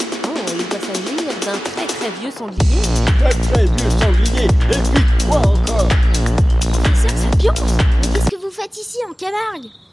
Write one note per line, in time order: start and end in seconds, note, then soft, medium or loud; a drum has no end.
0.00 snare loud
0.00 open hi-hat loud
0.00 shaker medium
0.12 snare medium
0.12 closed hi-hat soft
0.12 shaker soft
0.24 kick loud
0.24 snare medium
0.24 closed hi-hat medium
0.24 shaker soft
0.36 snare medium
0.36 closed hi-hat soft
0.47 snare loud
0.47 open hi-hat loud
0.47 shaker medium
0.59 snare medium
0.59 closed hi-hat soft
0.59 shaker soft
0.71 kick loud
0.71 snare loud
0.71 closed hi-hat loud
0.71 shaker soft
0.83 snare medium
0.83 closed hi-hat soft
0.83 shaker soft
0.95 snare loud
0.95 open hi-hat loud
0.95 shaker medium
1.06 snare medium
1.06 closed hi-hat soft
1.06 shaker soft
1.18 kick loud
1.18 snare loud
1.18 closed hi-hat loud
1.18 shaker soft
1.30 snare medium
1.30 closed hi-hat soft
1.30 shaker soft
1.42 snare loud
1.42 open hi-hat loud
1.42 shaker medium
1.54 snare medium
1.54 closed hi-hat soft
1.54 shaker soft
1.66 kick loud
1.66 snare loud
1.66 closed hi-hat medium
1.66 shaker soft
1.77 snare medium
1.77 closed hi-hat soft
1.77 shaker soft
1.89 snare loud
1.89 open hi-hat loud
1.89 shaker medium
2.01 snare medium
2.01 closed hi-hat soft
2.01 shaker soft
2.25 high tom soft
2.36 mid tom medium
2.48 mid tom medium
2.60 6.36 A#1 medium
2.60 kick loud
2.60 closed hi-hat loud
2.60 crash loud
2.60 shaker soft
2.72 closed hi-hat soft
2.84 open hi-hat loud
2.84 ride medium
2.84 shaker medium
2.96 closed hi-hat soft
2.96 shaker soft
3.07 kick loud
3.07 clap loud
3.07 closed hi-hat medium
3.07 shaker soft
3.19 closed hi-hat soft
3.31 finger snap medium
3.31 clap soft
3.31 open hi-hat loud
3.31 ride medium
3.31 shaker medium
3.43 closed hi-hat soft
3.43 shaker soft
3.55 kick loud
3.55 closed hi-hat medium
3.55 shaker soft
3.67 closed hi-hat soft
3.78 open hi-hat loud
3.78 ride medium
3.78 shaker medium
3.90 closed hi-hat soft
3.90 shaker soft
4.02 kick loud
4.02 clap loud
4.02 closed hi-hat medium
4.02 shaker soft
4.14 closed hi-hat soft
4.26 open hi-hat loud
4.26 ride medium
4.26 shaker medium
4.37 finger snap medium
4.37 closed hi-hat soft
4.37 shaker soft
4.49 kick loud
4.49 closed hi-hat loud
4.49 shaker soft
4.61 clap soft
4.61 closed hi-hat soft
4.73 open hi-hat loud
4.73 ride medium
4.73 shaker medium
4.85 closed hi-hat soft
4.85 shaker soft
4.96 kick loud
4.96 clap loud
4.96 closed hi-hat medium
4.96 shaker soft
5.08 closed hi-hat soft
5.20 open hi-hat loud
5.20 ride medium
5.20 shaker medium
5.32 closed hi-hat soft
5.32 shaker soft
5.44 kick loud
5.44 closed hi-hat medium
5.44 shaker soft
5.55 closed hi-hat soft
5.67 open hi-hat loud
5.67 ride medium
5.67 shaker medium
5.79 closed hi-hat soft
5.79 shaker soft
5.91 kick loud
5.91 clap loud
5.91 closed hi-hat medium
5.91 shaker soft
6.03 closed hi-hat soft
6.15 open hi-hat loud
6.15 ride medium
6.15 shaker medium
6.26 finger snap medium
6.26 closed hi-hat soft
6.26 shaker soft
6.38 8.29 A#1 medium
6.38 kick loud
6.38 closed hi-hat medium
6.38 shaker soft
6.50 closed hi-hat soft
6.62 open hi-hat loud
6.62 ride medium
6.62 shaker medium
6.74 closed hi-hat soft
6.74 shaker soft
6.85 kick loud
6.85 clap loud
6.85 closed hi-hat medium
6.85 shaker soft
6.97 closed hi-hat soft
7.09 finger snap medium
7.09 clap soft
7.09 open hi-hat loud
7.09 ride medium
7.09 shaker medium
7.21 closed hi-hat soft
7.21 shaker soft
7.33 kick loud
7.33 closed hi-hat medium
7.33 shaker soft
7.44 closed hi-hat soft
7.56 open hi-hat loud
7.56 ride medium
7.56 shaker medium
7.68 closed hi-hat soft
7.68 shaker soft
7.80 kick loud
7.80 clap loud
7.80 closed hi-hat medium
7.80 shaker soft
7.92 closed hi-hat soft
8.03 open hi-hat loud
8.03 ride medium
8.03 shaker medium
8.15 finger snap medium
8.15 closed hi-hat soft
8.15 shaker soft